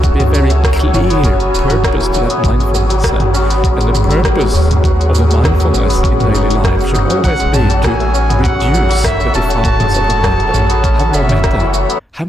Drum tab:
HH |xx-xxx-xxx-xx--x|xx-xxx-xxx-xx--x|xx-xxx-xxx-xx--x|xx-xxx-xxx-xx--x|
SH |xxxxx-xxxxxxxxxx|xxxxx-xxxxxxxxxx|xxxxxxxxxxxxxxxx|xxxxx-xxxxxxxxxx|
SD |----r-------r---|----r-------r---|----r-------r---|----r-------r---|
T2 |-o----o----o----|o----o----o----o|----o----o----o-|--o----o----o---|
BD |o---o---o---o---|o---o---o---o---|o---o---o---o---|o---o---o---o---|

HH |xx-xxx-xxx-xx--x|
SH |xxxxx-xxxxxxxxxx|
SD |----r-------r---|
T2 |-o----o----o----|
BD |o---o---o---o---|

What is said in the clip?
to be a very clear purpose to that mindfulness. Uh, and the purpose of the mindfulness in daily life should always be to reduce the defilements of the mind, uh, have more metta, have